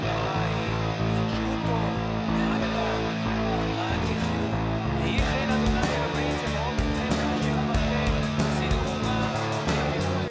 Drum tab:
HH |----------------|----------------|x-xxx-xxx-xxx-x-|x-xxx-xxx-xxx-x-|
SD |----------------|----------------|----o-------o---|----o----o--o---|
BD |----------------|----------------|o--o------o-----|o-o---o---------|